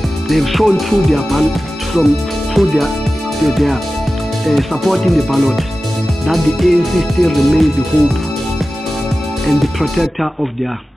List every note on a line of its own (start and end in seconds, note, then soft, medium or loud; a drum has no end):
0.04 0.22 E2 loud
0.04 0.76 A3 medium
0.04 0.77 C#4 medium
0.04 0.77 E4 medium
0.04 0.76 G4 medium
0.04 2.04 C#5 medium
0.04 2.04 G5 medium
0.04 6.05 A5 medium
0.04 4.03 E6 medium
0.04 kick loud
0.04 closed hi-hat medium
0.04 tambourine soft
0.16 closed hi-hat medium
0.16 tambourine soft
0.29 0.38 E1 loud
0.29 open hi-hat loud
0.29 tambourine medium
0.42 0.51 E1 medium
0.42 closed hi-hat medium
0.42 tambourine soft
0.54 0.63 E2 medium
0.54 kick medium
0.54 snare loud
0.54 closed hi-hat medium
0.54 tambourine soft
0.67 closed hi-hat medium
0.67 tambourine soft
0.79 0.89 E1 medium
0.79 2.03 A3 medium
0.79 2.03 C#4 medium
0.79 2.03 E4 medium
0.79 2.03 G4 medium
0.79 open hi-hat loud
0.79 tambourine medium
0.92 1.01 E1 medium
0.92 closed hi-hat medium
0.92 tambourine soft
1.04 1.23 E2 medium
1.04 kick loud
1.04 closed hi-hat medium
1.04 tambourine soft
1.17 closed hi-hat medium
1.17 tambourine soft
1.29 1.39 E1 loud
1.29 open hi-hat loud
1.29 tambourine medium
1.43 1.52 E1 medium
1.43 closed hi-hat medium
1.43 tambourine soft
1.55 1.73 E2 medium
1.55 kick loud
1.55 snare loud
1.55 closed hi-hat medium
1.55 tambourine soft
1.68 closed hi-hat medium
1.68 tambourine soft
1.80 1.89 E1 medium
1.80 open hi-hat loud
1.80 tambourine medium
1.93 2.02 E1 loud
1.93 closed hi-hat medium
1.93 tambourine soft
2.06 2.24 D2 loud
2.06 2.78 A3 medium
2.06 2.78 D4 medium
2.06 2.78 E4 medium
2.06 2.78 A4 medium
2.06 4.05 D5 medium
2.06 8.07 E5 medium
2.06 kick loud
2.06 closed hi-hat medium
2.06 tambourine soft
2.19 closed hi-hat medium
2.19 tambourine soft
2.30 2.40 D1 medium
2.30 open hi-hat loud
2.30 tambourine medium
2.43 2.52 D1 medium
2.43 closed hi-hat soft
2.43 tambourine soft
2.56 2.65 D2 medium
2.56 kick medium
2.56 snare loud
2.56 closed hi-hat medium
2.56 tambourine soft
2.69 closed hi-hat soft
2.69 tambourine soft
2.80 2.90 D1 medium
2.80 4.04 A3 medium
2.80 4.04 D4 medium
2.80 4.04 E4 medium
2.80 4.04 A4 medium
2.80 open hi-hat loud
2.80 tambourine medium
2.94 3.03 D1 medium
2.94 closed hi-hat medium
2.94 tambourine soft
3.06 3.15 D2 medium
3.06 kick loud
3.06 closed hi-hat medium
3.06 tambourine soft
3.19 closed hi-hat medium
3.19 tambourine soft
3.32 3.41 D1 medium
3.32 open hi-hat loud
3.32 tambourine medium
3.44 3.53 D1 medium
3.44 closed hi-hat medium
3.44 tambourine soft
3.56 3.75 D2 medium
3.56 kick loud
3.56 snare loud
3.56 closed hi-hat medium
3.56 tambourine soft
3.69 closed hi-hat medium
3.69 tambourine soft
3.82 3.91 D1 medium
3.82 open hi-hat loud
3.82 tambourine medium
3.95 4.04 D1 loud
3.95 closed hi-hat soft
3.95 tambourine soft
4.07 4.25 A1 loud
4.07 4.80 A3 medium
4.07 4.80 C#4 medium
4.07 4.80 E4 medium
4.07 4.80 A4 medium
4.07 6.07 C#5 medium
4.07 10.07 E6 medium
4.07 kick loud
4.07 closed hi-hat medium
4.07 tambourine soft
4.20 closed hi-hat medium
4.20 tambourine soft
4.32 4.41 A2 medium
4.32 open hi-hat loud
4.32 tambourine medium
4.45 4.54 A2 medium
4.45 closed hi-hat medium
4.45 tambourine soft
4.57 4.67 A1 medium
4.57 kick loud
4.57 snare loud
4.57 closed hi-hat medium
4.57 tambourine soft
4.71 closed hi-hat medium
4.71 tambourine soft
4.82 4.92 A2 medium
4.82 6.06 A3 medium
4.82 6.06 C#4 medium
4.82 6.06 E4 medium
4.82 6.06 A4 medium
4.82 open hi-hat loud
4.82 tambourine medium
4.95 5.05 A2 medium
4.95 closed hi-hat medium
4.95 tambourine soft
5.08 5.26 A1 medium
5.08 kick loud
5.08 closed hi-hat medium
5.08 tambourine soft
5.20 closed hi-hat medium
5.20 tambourine soft
5.33 5.42 A2 loud
5.33 open hi-hat loud
5.33 tambourine medium
5.46 5.55 A2 medium
5.46 closed hi-hat medium
5.46 tambourine soft
5.58 5.76 A1 medium
5.58 kick loud
5.58 snare loud
5.58 closed hi-hat medium
5.58 tambourine soft
5.71 closed hi-hat medium
5.71 tambourine soft
5.83 5.93 A2 medium
5.83 open hi-hat loud
5.83 tambourine medium
5.95 6.05 A2 loud
5.95 closed hi-hat medium
5.95 tambourine soft
6.09 6.27 E2 loud
6.09 6.82 G#3 medium
6.09 6.82 B3 medium
6.09 6.82 E4 medium
6.09 6.81 G#4 medium
6.09 8.09 B4 medium
6.09 8.09 G#5 medium
6.09 kick loud
6.09 closed hi-hat medium
6.09 tambourine soft
6.21 closed hi-hat medium
6.21 tambourine soft
6.34 6.43 E1 medium
6.34 open hi-hat loud
6.34 tambourine medium
6.46 6.56 E1 medium
6.46 closed hi-hat medium
6.46 tambourine soft
6.59 6.68 E2 medium
6.59 kick loud
6.59 snare loud
6.59 closed hi-hat medium
6.59 tambourine soft
6.72 closed hi-hat medium
6.72 tambourine soft
6.84 6.94 E1 medium
6.84 8.08 G#3 medium
6.84 8.08 B3 medium
6.84 8.08 E4 medium
6.84 8.08 G#4 medium
6.84 open hi-hat loud
6.84 tambourine medium
6.97 7.06 E1 medium
6.97 closed hi-hat medium
6.97 tambourine soft
7.10 7.28 E2 medium
7.10 kick loud
7.10 closed hi-hat medium
7.10 tambourine soft
7.23 closed hi-hat medium
7.23 tambourine soft
7.34 7.44 E1 loud
7.34 open hi-hat loud
7.34 tambourine medium
7.47 7.57 E1 medium
7.47 closed hi-hat medium
7.47 tambourine soft
7.60 7.78 E2 loud
7.60 kick loud
7.60 snare loud
7.60 closed hi-hat medium
7.60 tambourine soft
7.73 closed hi-hat medium
7.73 tambourine soft
7.85 7.95 E1 medium
7.85 open hi-hat loud
7.85 tambourine medium
7.98 8.07 E1 loud
7.98 closed hi-hat medium
7.98 tambourine soft
8.10 8.29 E2 loud
8.10 8.83 A3 medium
8.10 8.83 C#4 medium
8.10 8.83 E4 medium
8.10 8.83 G4 medium
8.10 10.07 C#5 medium
8.10 10.07 G5 medium
8.10 10.07 A5 medium
8.10 kick loud
8.10 closed hi-hat medium
8.10 tambourine soft
8.23 closed hi-hat medium
8.23 tambourine soft
8.36 8.45 E1 loud
8.36 open hi-hat loud
8.36 tambourine medium
8.48 8.57 E1 medium
8.48 closed hi-hat medium
8.48 tambourine soft
8.61 8.70 E2 medium
8.61 kick loud
8.61 snare loud
8.61 closed hi-hat medium
8.61 tambourine soft
8.74 closed hi-hat medium
8.74 tambourine soft
8.86 8.95 E1 medium
8.86 10.07 A3 medium
8.86 10.07 C#4 medium
8.86 10.07 E4 medium
8.86 10.07 G4 medium
8.86 open hi-hat loud
8.86 tambourine medium
8.99 9.08 E1 medium
8.99 closed hi-hat medium
8.99 tambourine soft
9.11 9.29 E2 medium
9.11 kick loud
9.11 closed hi-hat medium
9.11 tambourine soft
9.24 closed hi-hat medium
9.24 tambourine soft
9.36 9.46 E1 loud
9.36 open hi-hat loud
9.36 tambourine medium
9.49 9.58 E1 loud
9.49 closed hi-hat medium
9.49 tambourine soft
9.62 9.80 E2 loud
9.62 kick loud
9.62 snare loud
9.62 closed hi-hat medium
9.62 tambourine soft
9.74 closed hi-hat medium
9.74 tambourine soft
9.87 9.96 E1 medium
9.87 open hi-hat medium
9.87 tambourine medium
10.00 10.07 E1 loud
10.00 closed hi-hat medium
10.00 tambourine soft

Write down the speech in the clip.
They have shown through their from through their their, their uh, support in the ballot that the ANC still remains the hope and the protector of their